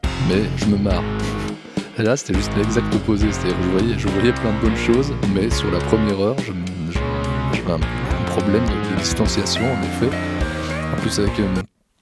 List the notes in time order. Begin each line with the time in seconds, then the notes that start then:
0.03 F1 F2 C3 F3, kick, crash
0.32 F1 F2 C3, ride
0.61 F1 F2 C3, snare, ride
0.90 G#1 G#2 D#3 G#3, kick, ride
1.19 ride
1.48 ride
1.77 snare, ride
2.05 ride
2.34 G#1 G#2 D#3 G#3, kick, ride
2.63 ride
2.91 F1 F2 C3, snare, ride
3.21 F1 F2 C3 F3, kick, ride
3.50 ride
3.77 F1 F2 C3, ride
4.07 C2 C3 G3 C4, snare, ride
4.36 ride
4.65 A#1 A#2 F3 A#3, kick, ride
4.93 A#1 A#2 F3, ride
5.23 A#1 A#2 F3, snare, ride
5.51 C#2 C#3 G#3 C#4, kick, ride
5.80 ride
6.09 ride
6.38 snare, ride
6.67 ride
6.95 C#2 C#3 G#3 C#4, kick, ride
7.24 ride
7.52 A#1 A#2 F3, snare, ride
7.82 A#1 A#2 F3 A#3, kick, ride
8.11 F2 F3 C4 F4, kick, ride
8.40 ride
8.68 G#2 G#3 D#4 G#4, kick
8.83 snare
8.96 E2 E3 B3 E4, snare
9.12 floor tom
9.25 F2 C3, kick, open hi-hat
9.54 F2 C3 F5, open hi-hat
9.83 F2 D3, snare, open hi-hat
10.11 F2 D3 D#5, open hi-hat
10.41 D#2 D#3 A#3 C5, kick, open hi-hat
10.69 D#3 A#3 D#5, open hi-hat
10.98 D#3 C4 C5, snare, open hi-hat
11.27 A#1 A#2 F3, kick, open hi-hat
11.56 A#2 F3 A#4, open hi-hat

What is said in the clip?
mais je me marre. Et là, c'était juste l'exact opposé, c'est-à-dire je voyais, je voyais plein de bonnes choses, mais sur la première heure, je un, problème de, distanciation, en effet. En plus, avec euh,